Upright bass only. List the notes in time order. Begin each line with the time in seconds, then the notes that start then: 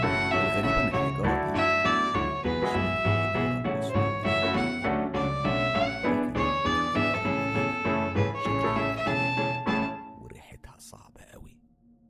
0.03 F#1
0.33 G#1
0.64 A1
0.94 C#2
1.24 D2
1.54 F#2
1.84 E2
2.14 D2
2.44 E2
2.75 F#2
2.92 muted upright bass stroke
3.04 G#2
3.34 B2
3.64 A2
3.94 G#2
4.24 F#2
4.54 E2
4.85 D2
5.14 C#2
5.45 B1
5.75 A1
6.05 E2
6.35 D2
6.65 E2
6.95 G#2
7.25 A2
7.55 E2
7.85 F#2
8.16 G#2
8.46 A1
9.06 E1
9.67 A1